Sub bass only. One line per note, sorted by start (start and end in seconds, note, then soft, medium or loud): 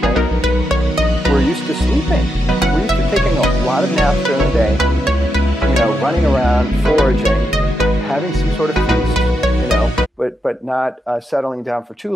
0.03 0.12 G#1 medium
0.16 0.26 B1 medium
0.30 0.39 A#1 medium
0.43 0.62 B1 loud
0.71 0.89 B1 loud
0.98 1.16 A#1 medium
1.25 1.43 B1 medium
1.80 1.98 B1 loud
2.07 2.25 A#1 medium
2.34 2.52 F1 medium
2.61 2.80 F#1 loud
2.89 3.07 F#1 loud
3.16 3.34 E1 loud
3.43 3.62 F#1 loud
3.98 4.16 E1 medium
4.40 4.48 F#1 medium
4.53 4.62 B1 loud
4.67 4.76 C2 loud
4.80 4.98 C#2 loud
5.07 5.25 C#2 loud
5.34 5.53 C#2 loud
5.62 5.80 B1 loud
6.16 6.34 C#2 medium
6.43 6.62 C#2 loud
6.71 6.89 G1 medium
6.98 7.16 G#1 loud
7.25 7.43 G#1 loud
7.52 7.71 F#1 loud
7.79 7.98 G#1 medium
8.34 8.52 F#1 medium
8.76 8.84 G#1 medium
8.89 8.98 B1 medium
9.03 9.12 A#1 medium
9.16 9.34 B1 loud
9.43 9.61 B1 loud
9.70 9.89 A#1 medium
9.97 10.06 B1 medium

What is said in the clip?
right? Mm-hmm. We're used to sleeping. We're used to taking a lot of naps during the day, you know, running around, foraging, having some sort of feast, you know, but but not uh, settling down for too